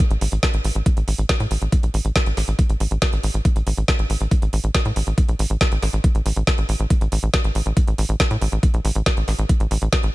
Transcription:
0.11 A1, closed hi-hat
0.21 A1, open hi-hat
0.32 A1, closed hi-hat
0.43 kick, snare, closed hi-hat
0.54 A1, closed hi-hat
0.64 A1, open hi-hat
0.75 A1, closed hi-hat
0.86 kick, closed hi-hat
0.97 A1, closed hi-hat
1.08 A1, open hi-hat
1.18 A1, closed hi-hat
1.29 kick, snare, closed hi-hat
1.40 A2, closed hi-hat
1.51 A1, open hi-hat
1.62 A1, closed hi-hat
1.72 kick, closed hi-hat
1.83 A#1, closed hi-hat
1.94 A1, open hi-hat
2.05 A1, closed hi-hat
2.16 kick, snare, closed hi-hat
2.26 A1, closed hi-hat
2.37 A1, snare, open hi-hat
2.48 A1, closed hi-hat
2.59 kick, closed hi-hat
2.70 A1, closed hi-hat
2.80 A1, open hi-hat
2.91 A1, closed hi-hat
3.02 kick, snare, closed hi-hat
3.13 A1, closed hi-hat
3.23 A1, open hi-hat
3.34 A1, closed hi-hat
3.45 kick, closed hi-hat
3.56 A1, closed hi-hat
3.67 A1, open hi-hat
3.77 A1, closed hi-hat
3.88 kick, snare, closed hi-hat
3.99 A1, closed hi-hat
4.10 A1, open hi-hat
4.21 A1, closed hi-hat
4.31 kick, closed hi-hat
4.42 A1, closed hi-hat
4.53 A1, open hi-hat
4.64 A1, closed hi-hat
4.75 kick, snare, closed hi-hat
4.85 A2, closed hi-hat
4.96 A1, open hi-hat
5.07 A1, closed hi-hat
5.18 kick, closed hi-hat
5.29 A#1, closed hi-hat
5.39 A1, open hi-hat
5.50 A1, closed hi-hat
5.61 kick, snare, closed hi-hat
5.72 A1, closed hi-hat
5.82 A1, snare, open hi-hat
5.93 A1, closed hi-hat
6.04 kick, closed hi-hat
6.15 A1, closed hi-hat
6.26 A1, open hi-hat
6.36 A1, closed hi-hat
6.47 kick, snare, closed hi-hat
6.58 A1, closed hi-hat
6.69 A1, open hi-hat
6.80 A1, closed hi-hat
6.90 kick, closed hi-hat
7.01 A1, closed hi-hat
7.12 A1, open hi-hat
7.23 A1, closed hi-hat
7.34 kick, snare, closed hi-hat
7.44 A1, closed hi-hat
7.55 A1, open hi-hat
7.66 A1, closed hi-hat
7.77 kick, closed hi-hat
7.87 A1, closed hi-hat
7.98 A1, open hi-hat
8.09 A1, closed hi-hat
8.20 kick, snare, closed hi-hat
8.31 A2, closed hi-hat
8.41 A1, open hi-hat
8.52 A1, closed hi-hat
8.63 kick, closed hi-hat
8.74 A#1, closed hi-hat
8.85 A1, open hi-hat
8.95 A1, closed hi-hat
9.06 kick, snare, closed hi-hat
9.17 A1, closed hi-hat
9.28 A1, snare, open hi-hat
9.39 A1, closed hi-hat
9.49 kick, closed hi-hat
9.60 A1, closed hi-hat
9.71 A1, open hi-hat
9.82 A1, closed hi-hat
9.93 kick, snare, closed hi-hat
10.03 A1, closed hi-hat

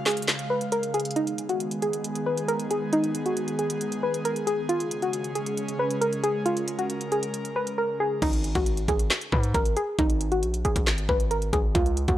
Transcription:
Already playing: C#3 G#3 F5
0.06 G#4, snare, clap, closed hi-hat, open hi-hat
0.11 closed hi-hat
0.17 closed hi-hat
0.22 closed hi-hat
0.28 snare, clap, closed hi-hat
0.39 closed hi-hat
0.50 B4
0.61 closed hi-hat
0.72 A#4, closed hi-hat
0.83 closed hi-hat
0.94 G#4, closed hi-hat
1.00 closed hi-hat
1.05 closed hi-hat
1.11 closed hi-hat
1.16 D#3 G#3 B3 D#4 G#4, closed hi-hat
1.27 closed hi-hat
1.38 closed hi-hat
1.49 F#4, closed hi-hat
1.60 closed hi-hat
1.71 closed hi-hat
1.82 G#4, closed hi-hat
1.93 closed hi-hat
2.04 closed hi-hat
2.15 closed hi-hat
2.26 B4
2.38 closed hi-hat
2.48 A#4, closed hi-hat
2.60 closed hi-hat
2.71 G#4, closed hi-hat
2.93 D#4, closed hi-hat
3.04 closed hi-hat
3.15 closed hi-hat
3.26 F#4, closed hi-hat
3.37 closed hi-hat
3.48 closed hi-hat
3.59 G#4, closed hi-hat
3.70 closed hi-hat
3.81 closed hi-hat
3.92 closed hi-hat
4.03 B4
4.14 closed hi-hat
4.25 A#4, closed hi-hat
4.36 closed hi-hat
4.47 G#4, closed hi-hat
4.69 C#3 G#3 C#4 F4, closed hi-hat
4.80 closed hi-hat
4.91 closed hi-hat
5.02 F#4, closed hi-hat
5.13 closed hi-hat
5.24 closed hi-hat
5.35 G#4, closed hi-hat
5.46 closed hi-hat
5.57 closed hi-hat
5.68 closed hi-hat
5.79 B4
5.90 closed hi-hat
6.01 A#4, closed hi-hat
6.13 closed hi-hat
6.23 G#4, closed hi-hat
6.46 F4 A#4, closed hi-hat
6.57 closed hi-hat
6.68 closed hi-hat
6.79 F#4, closed hi-hat
6.90 closed hi-hat
7.01 closed hi-hat
7.12 G#4, closed hi-hat
7.23 closed hi-hat
7.34 closed hi-hat
7.45 closed hi-hat
7.56 B4
7.67 closed hi-hat
7.78 A#4
8.00 G#4
8.22 G#1 D#4, kick, closed hi-hat, crash
8.33 closed hi-hat
8.44 closed hi-hat
8.55 G#1 F#4, kick, closed hi-hat
8.66 closed hi-hat
8.77 closed hi-hat
8.88 G#1 G#4, kick, closed hi-hat
8.99 closed hi-hat
9.10 snare, clap, closed hi-hat
9.21 closed hi-hat
9.32 G#2 B4, kick
9.43 closed hi-hat
9.54 G#1 A#4, kick, closed hi-hat
9.65 closed hi-hat
9.77 G#4, closed hi-hat
9.99 G#1 D#4, kick, closed hi-hat
10.10 closed hi-hat
10.21 closed hi-hat
10.32 F#4, closed hi-hat
10.43 A#1, closed hi-hat
10.54 closed hi-hat
10.65 G#1 G#4, closed hi-hat
10.76 G#1, kick, closed hi-hat
10.87 snare, clap, closed hi-hat
10.98 closed hi-hat
11.09 G#1 B4, kick
11.20 closed hi-hat
11.31 A#4, closed hi-hat
11.42 closed hi-hat
11.53 G#1 G#4, kick, closed hi-hat
11.75 C#2 F4, kick, closed hi-hat
11.86 closed hi-hat
11.97 closed hi-hat
12.08 C#2 F#4, kick, closed hi-hat

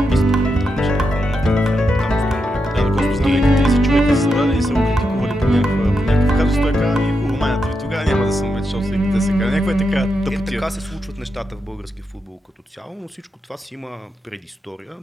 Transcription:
Already playing: A1 A2 A3 B4 D5
0.00 calabash click
0.10 G1 G2 B3, calabash thump
0.34 calabash click
0.45 E5
0.54 G1 F#5, calabash thump
0.66 G5, calabash click
0.76 G1 D3 B4
0.89 C#5
1.00 D5, calabash thump, calabash click
1.11 E5
1.23 F#5
1.33 G5, calabash click
1.43 A1 A2 F#5, calabash thump
1.55 E5, calabash click
1.66 D5, calabash click
1.77 C#5, calabash click
1.88 B4, calabash thump
1.99 A4, calabash click
2.09 A1 A3 G4
2.21 F#4, calabash click
2.31 E4, calabash thump, calabash click
2.44 D4
2.54 A1 C#4, calabash click
2.65 E4, calabash click
2.76 G1 G2, calabash thump
2.98 D4 B4, calabash click
3.20 G1 C#4, calabash thump
3.32 calabash click
3.42 G1 D3
3.65 B3 G4, calabash click
3.89 D4
3.99 calabash click
4.09 A1 A2 C#4 C#5, calabash thump
4.21 calabash click
4.31 B4, calabash click
4.42 calabash click
4.53 B3, calabash thump
4.65 calabash click
4.75 A1 A3
4.86 calabash click
4.97 G3, calabash thump, calabash click
5.19 A1 A3, calabash click
5.31 calabash click
5.42 G1 G2 B3, calabash thump
5.53 calabash click
5.64 G3 B4, calabash click
5.85 G1, calabash thump
5.89 A3
5.97 calabash click
6.07 G1 D3 B3, calabash click
6.18 calabash click
6.29 G4, calabash thump, calabash click
6.52 D4, calabash click
6.63 calabash click
6.74 A1 A2 C#4 C#5, calabash thump
6.96 B4, calabash click
7.29 calabash click
7.40 A1 A3, calabash click
7.63 D5, calabash thump, calabash click
7.85 A1
7.96 calabash click
8.06 G1 G2 G3, calabash thump
8.10 G3
8.15 G4

